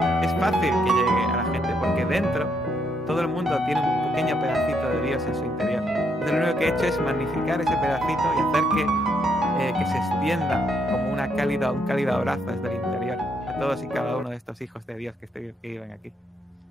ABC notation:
X:1
M:3/4
L:1/16
Q:1/4=167
K:B
V:1 name="Grand piano"
f6 g2 a2 c'2 | b6 =g2 d3 c | c4 B4 z4 | f3 g f3 d f3 e |
d2 c2 B6 z2 | d3 e d3 B d3 c | B2 A2 G6 z2 | [K:F#] g2 f2 b2 a2 b2 c'2 |
=d'2 c'2 b2 a2 g4 | f2 a2 g3 f e2 d2 | d4 c4 z4 | A6 c2 f3 f |
g3 f d4 c3 B |]
V:2 name="Grand piano"
E,,4 [F,A,F]4 [F,A,F]4 | [D,,F,B,F]4 [E,,E,C=G]4 [F,,E,A,G]4 | B,,4 [D,B,F]4 [D,B,F]4 | B,,4 [D,B,F]4 [D,B,F]4 |
D,,4 [D,B,F]4 [D,B,F]4 | G,,4 [D,B,F]4 [D,B,F]4 | B,,,4 [D,B,D]4 [D,B,D]4 | [K:F#] B,,,4 [D,B,D]4 [D,B,D]4 |
C,,4 [E,B,=D]4 [E,B,D]4 | F,,4 [F,A,C]4 [B,,,F,B,D]4 | C,,4 [E,G,G]4 [E,G,G]4 | F,,4 [F,A,F]4 [F,A,F]4 |
B,,,4 [D,B,G]4 [D,B,G]4 |]